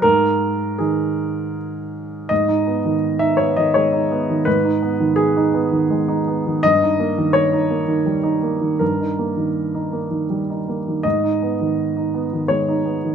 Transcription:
0.02 2.27 G#2 medium
0.02 0.79 A#4 medium
0.78 2.31 D#3 soft
0.78 1.55 G#4 medium
2.29 4.42 G#2 soft
2.29 3.20 D#5 medium
2.48 2.77 D#4 soft
2.67 2.96 B3 soft
2.85 3.43 D#3 soft
3.19 3.49 D#4 soft
3.19 3.38 E5 medium
3.37 3.68 B3 soft
3.37 3.56 C#5 medium
3.57 3.86 D#3 soft
3.57 3.75 D#5 medium
3.74 4.04 G#3 soft
3.74 4.46 C#5 medium
3.92 4.21 D#4 soft
4.12 4.40 B3 soft
4.30 4.57 D#3 soft
4.45 6.60 G#2 medium
4.45 5.17 B4 medium
4.65 4.93 D#4 soft
4.82 5.11 B3 soft
5.00 5.58 D#3 soft
5.16 6.63 G#4 medium
5.37 5.65 D#4 soft
5.54 5.83 B3 soft
5.72 6.01 D#3 soft
5.90 6.19 G#3 soft
6.08 6.38 D#4 soft
6.28 6.57 B3 soft
6.46 6.64 D#3 soft
6.63 8.77 G2 medium
6.63 7.34 D#5 medium
6.83 7.11 D#4 soft
7.00 7.28 A#3 soft
7.18 7.74 D#3 soft
7.33 8.80 C#5 medium
7.53 7.81 D#4 soft
7.70 7.99 A#3 soft
7.88 8.18 D#3 soft
8.06 8.36 G3 soft
8.23 8.54 D#4 soft
8.42 8.73 A#3 soft
8.61 8.92 D#3 soft
8.79 11.00 G2 soft
8.79 10.30 A#4 medium
9.01 9.31 D#4 soft
9.19 9.49 A#3 soft
9.37 9.97 D#3 soft
9.75 10.05 D#4 soft
9.92 10.23 A#3 soft
10.11 10.41 D#3 soft
10.30 10.60 G3 soft
10.50 10.79 D#4 soft
10.69 10.98 A#3 soft
10.88 11.05 D#3 soft
11.03 13.15 G#2 soft
11.03 12.49 D#5 medium
11.24 11.53 D#4 soft
11.42 11.71 B3 soft
11.61 12.18 D#3 soft
11.97 12.25 D#4 soft
12.14 12.43 B3 soft
12.33 12.61 D#3 soft
12.48 12.78 G#3 soft
12.48 13.15 C#5 medium
12.69 12.96 D#4 soft
12.85 13.13 B3 soft
13.05 13.15 D#3 soft

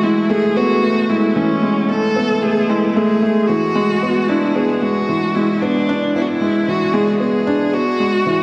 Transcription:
0.00 1.36 E3 medium
0.00 0.03 G#3 medium
0.00 0.29 G#3 medium
0.00 0.31 E4 medium
0.29 0.55 A3 loud
0.29 0.58 G#4 loud
0.56 0.82 B3 loud
0.56 1.11 F#4 loud
0.83 1.08 A3 medium
1.10 1.35 G#3 medium
1.10 1.37 E4 medium
1.36 1.51 E3 medium
1.36 1.90 C#4 medium
1.63 1.88 G#3 medium
1.89 2.05 A3 medium
1.89 2.44 A4 loud
2.16 2.41 B3 loud
2.42 2.57 A3 medium
2.42 2.71 G#4 loud
2.70 2.95 G#3 loud
2.70 2.98 E4 medium
2.96 3.21 A3 loud
2.96 3.49 G#4 loud
3.22 3.37 A3 medium
3.48 3.64 E3 medium
3.48 4.30 F#4 loud
3.75 4.01 G#3 loud
4.03 4.17 B3 medium
4.29 4.54 D4 loud
4.29 4.57 E4 medium
4.55 4.70 B3 medium
4.55 4.83 G#4 loud
4.81 5.07 G#3 medium
4.81 5.36 F#4 loud
5.09 5.34 E3 medium
5.35 5.60 G#3 medium
5.35 5.63 E4 medium
5.61 5.87 B3 loud
5.61 6.14 D4 loud
5.89 6.13 D4 loud
6.15 6.40 B3 medium
6.15 6.23 E4 medium
6.21 6.30 F#4 medium
6.29 6.71 E4 loud
6.41 6.66 G#3 medium
6.68 6.83 E3 medium
6.68 6.95 F#4 loud
6.94 7.19 G#3 loud
6.94 7.20 G#4 medium
7.20 7.35 B3 medium
7.20 7.75 G#4 medium
7.47 7.72 D4 loud
7.73 7.89 B3 medium
7.73 8.43 F#4 loud
8.00 8.25 G#3 medium
8.26 8.43 E3 medium

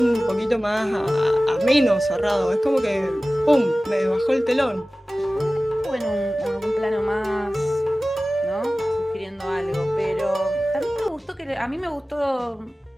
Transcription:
0.00 0.15 A#4 medium
0.00 0.16 A#4 medium
0.14 0.22 A4 medium
0.14 0.28 A4 medium
0.14 darbuka tek medium
0.20 0.31 A#4 medium
0.29 0.48 A4 medium
0.29 0.50 A4 medium
0.45 darbuka ka soft
0.77 1.08 G4 medium
0.77 1.09 G4 medium
1.06 1.58 A4 loud
1.06 1.60 A4 medium
1.06 darbuka dum medium
1.37 darbuka tek medium
1.56 1.72 C#5 medium
1.61 1.67 E5 medium
1.68 2.29 D5 medium
1.68 2.17 D5 loud
1.68 darbuka tek medium
2.16 2.32 A#4 medium
2.30 2.76 A4 medium
2.30 2.44 A#4 medium
2.30 darbuka tek medium
2.44 2.96 A4 medium
2.61 darbuka ka soft
2.77 3.21 A4 medium
2.94 3.23 G4 medium
3.22 3.53 A4 medium
3.22 3.57 A4 medium
3.22 darbuka dum medium
3.53 3.85 A#4 medium
3.53 darbuka tek medium
3.84 4.50 A4 medium
3.84 4.78 A4 medium
3.84 darbuka tek medium
4.46 darbuka tek medium
4.51 4.80 A4 medium
4.77 darbuka tek medium
4.93 darbuka ka medium
5.08 5.39 G4 medium
5.08 5.38 G4 medium
5.08 darbuka tek medium
5.24 darbuka ka medium
5.38 5.87 A4 medium
5.38 5.84 A4 medium
5.38 darbuka dum medium
5.71 darbuka tek medium
5.84 6.00 C#5 medium
5.84 5.98 C#5 medium
5.99 6.46 D5 loud
5.99 6.49 D5 medium
5.99 darbuka tek medium
6.45 6.60 A#4 medium
6.45 6.62 A#4 medium
6.61 7.25 A4 medium
6.61 7.21 A4 medium
6.61 darbuka tek medium
6.94 darbuka ka soft
7.24 7.56 G4 medium
7.24 7.54 G4 medium
7.54 7.98 A4 medium
7.54 8.03 A4 loud
7.54 darbuka dum medium
7.87 darbuka tek medium
8.02 8.16 C#5 medium
8.16 8.28 C#5 loud
8.16 8.65 D5 medium
8.16 darbuka tek medium
8.28 8.65 D5 loud
8.63 8.79 A#4 medium
8.63 8.78 A#4 medium
8.77 9.14 A4 medium
8.77 9.12 A4 medium
8.77 darbuka tek medium
9.10 darbuka ka soft
9.40 9.73 G4 medium
9.40 9.75 G4 medium
9.72 10.21 A4 medium
9.72 darbuka dum medium
10.04 darbuka tek medium
10.19 10.37 C#5 medium
10.19 10.35 C#5 medium
10.34 10.82 D5 medium
10.34 10.83 D5 loud
10.34 darbuka tek medium
10.81 10.98 A#4 medium
10.96 11.08 A4 medium
10.96 darbuka tek medium

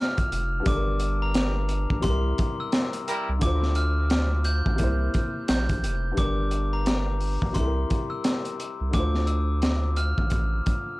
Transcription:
0.00 0.61 D3 medium
0.00 0.62 A3 medium
0.00 0.63 F4 medium
0.00 0.65 C5 medium
0.00 0.29 F6 medium
0.18 kick loud
0.18 closed hi-hat medium
0.32 0.61 F1 medium
0.32 closed hi-hat medium
0.60 1.98 G2 medium
0.60 2.00 G3 medium
0.66 1.87 G1 loud
0.66 2.01 D4 medium
0.66 0.75 A4 medium
0.66 1.19 D6 loud
0.66 kick loud
0.66 closed hi-hat medium
0.75 2.06 A#4 medium
1.00 closed hi-hat medium
1.22 2.00 A#5 medium
1.34 snare loud
1.34 closed hi-hat medium
1.69 closed hi-hat medium
1.90 2.02 A#1 medium
1.90 kick medium
2.00 2.34 C2 loud
2.00 3.37 C3 medium
2.00 3.39 G3 medium
2.00 2.55 C6 medium
2.00 kick loud
2.00 closed hi-hat medium
2.06 3.40 E4 medium
2.06 3.42 A#4 medium
2.38 kick loud
2.38 closed hi-hat medium
2.60 2.72 E6 medium
2.72 snare loud
2.72 closed hi-hat loud
2.93 closed hi-hat medium
3.08 3.30 G3 loud
3.08 3.30 E4 loud
3.08 3.30 A#4 loud
3.08 closed hi-hat medium
3.29 3.40 C2 loud
3.38 4.75 D3 medium
3.38 4.76 A3 medium
3.38 kick loud
3.38 closed hi-hat loud
3.42 4.62 D2 loud
3.42 4.78 F4 medium
3.42 3.73 D6 loud
3.46 4.79 C5 medium
3.63 snare soft
3.75 4.41 F6 medium
3.75 closed hi-hat medium
4.10 snare loud
4.10 closed hi-hat medium
4.44 5.45 G6 medium
4.44 closed hi-hat medium
4.66 4.78 A1 medium
4.66 kick loud
4.75 6.12 C3 medium
4.75 6.14 A#3 medium
4.75 closed hi-hat medium
4.80 5.09 C2 loud
4.80 6.15 E4 medium
4.80 6.17 C5 medium
4.80 kick loud
5.14 kick loud
5.14 closed hi-hat medium
5.48 5.85 A#1 loud
5.48 5.80 G6 medium
5.48 snare loud
5.48 closed hi-hat loud
5.69 kick loud
5.69 closed hi-hat medium
5.84 6.13 F1 loud
5.84 closed hi-hat medium
6.12 7.50 G2 medium
6.12 7.51 G3 medium
6.17 7.38 G1 loud
6.17 7.53 D4 medium
6.17 7.54 A#4 medium
6.17 6.70 D6 loud
6.17 kick loud
6.17 closed hi-hat medium
6.51 closed hi-hat medium
6.73 7.52 A#5 medium
6.86 snare loud
6.86 closed hi-hat medium
7.20 open hi-hat medium
7.42 7.54 A#1 medium
7.42 kick loud
7.52 8.89 C3 medium
7.52 8.90 G3 medium
7.52 8.07 C6 medium
7.52 closed hi-hat medium
7.56 7.86 C2 loud
7.56 8.92 E4 medium
7.56 kick loud
7.60 7.66 A4 medium
7.67 8.96 A#4 medium
7.90 kick loud
7.90 closed hi-hat medium
8.10 8.23 E6 medium
8.24 snare loud
8.24 closed hi-hat loud
8.45 closed hi-hat medium
8.60 closed hi-hat medium
8.81 8.92 C2 medium
8.91 10.14 D2 loud
8.91 11.00 D3 medium
8.91 11.00 A3 medium
8.91 9.25 D6 loud
8.91 kick loud
8.91 closed hi-hat medium
8.97 11.00 F4 medium
8.97 11.00 C5 medium
9.15 snare soft
9.27 9.93 E6 medium
9.27 closed hi-hat medium
9.62 snare loud
9.62 closed hi-hat medium
9.96 10.96 F6 medium
9.96 closed hi-hat medium
10.18 10.30 A1 medium
10.18 kick loud
10.30 10.61 A1 loud
10.30 kick loud
10.30 closed hi-hat medium
10.66 kick loud
10.66 closed hi-hat medium

